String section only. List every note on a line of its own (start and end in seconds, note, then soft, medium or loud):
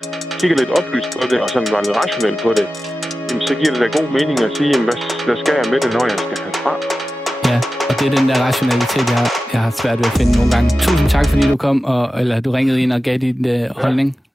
0.00 10.11 E3 medium
0.00 10.11 C#4 medium
0.00 10.11 G#4 medium
0.00 4.35 D#5 medium
4.37 10.13 C#5 medium
10.16 11.54 C#4 medium
10.16 11.54 E4 medium
10.16 11.54 G#4 medium
10.16 11.54 D#5 medium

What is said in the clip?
kigger lidt oplyst på det, og sådan var lidt rationelt på det, jamen så giver det da god mening at sige, jamen, hvad, hvad skal jeg med det, når jeg skal herfra? ja, og det er den der rationalitet, jeg har, jeg har svært ved at finde nogle gange. Tusind tak, fordi du kom, og, eller du ringede ind og gav din øh, holdning.